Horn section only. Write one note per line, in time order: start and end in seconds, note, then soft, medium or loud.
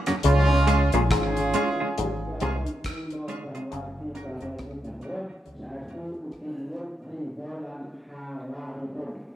0.24 0.89 G#3 loud
0.24 0.90 C#4 loud
0.24 0.89 F4 loud
0.93 1.07 C#4 medium
0.93 1.07 F4 medium
0.93 1.07 G#4 medium
1.10 2.37 C#4 loud
1.10 2.37 F4 loud
1.10 2.37 G#4 loud
2.41 2.57 C#4 medium
2.41 2.57 F4 medium
2.41 2.57 G#4 medium